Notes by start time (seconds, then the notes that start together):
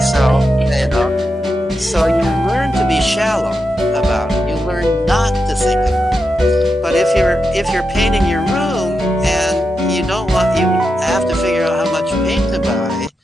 Already playing: C2 C3 D#5 F5
0.13 C2 B3 D#4 A4, cross-stick, snare
0.39 snare
0.43 D#5
0.65 D5, kick, snare
0.91 E2 E3 G3 D4 F#4, kick, cross-stick, snare
1.18 snare
1.43 G3 D4 F#4, snare
1.69 B1, kick, snare
1.95 B1 B2 E5, kick, cross-stick, snare
2.21 B1 G3 D4 G5, snare
2.48 snare
2.73 G3 C4 E4 F#5, kick, snare
2.99 A1 A2 E5, kick, cross-stick, snare
3.25 snare
3.51 cross-stick, snare
3.77 A1 A3 C4 F#4 D5 E5, kick, snare
3.96 A5
4.03 D2 D3 D5, kick, snare
4.30 A1 A3 C4 F#4, cross-stick, snare
4.55 snare
4.81 D4 B4, kick, snare
5.07 G1 G3, kick, cross-stick, snare
5.12 G5
5.34 snare
5.60 D4 F#4 B4 F#5, snare
5.86 D2, kick, snare
5.90 F#5
6.12 D2 D3, kick, cross-stick, snare
6.17 F5
6.21 E5
6.38 D2 D4 F#4 B4 D5, snare
6.64 snare
6.90 D4 G4 B4 C#5 E5, kick, snare
7.16 E1 E3, kick, cross-stick, snare
7.43 snare
7.64 A5
7.68 G5, cross-stick, snare
7.94 E1 G3 C#4 F4, kick, snare
8.20 D#2 D#3, kick, snare
8.46 A#1 G3 C#4 F4, cross-stick, snare
8.72 E5, snare
8.79 D#5
8.98 F#3 A3 D5, kick, snare
9.24 D2 D3 F#5, kick, cross-stick, snare
9.51 snare
9.77 F#3 A3 C#4, snare
10.02 A1, kick, snare
10.28 B1 B2 F#3 A3 D#4, kick, cross-stick, snare
10.33 E5
10.55 F#2 F#3 A3 D#4, snare
10.59 F#5
10.80 B5, snare
10.84 E5
11.07 B3 D4 G4, kick, snare
11.11 D#5
11.32 E2 E3 D5 E6, kick, cross-stick, snare
11.59 snare
11.84 B5, cross-stick, snare
12.10 B1 G3 A#3 C#4 C#5, kick, snare
12.37 A1 A2, kick, snare
12.63 E2 G3 A#3 C#4, cross-stick, snare
12.89 A#5, snare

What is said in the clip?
So you know, so you yeah. learn to be shallow about mm-hmm. it. You mm-hmm. learn not to think yeah. about it. But if you're if you're painting your room and you don't want you have to figure out how much paint to buy,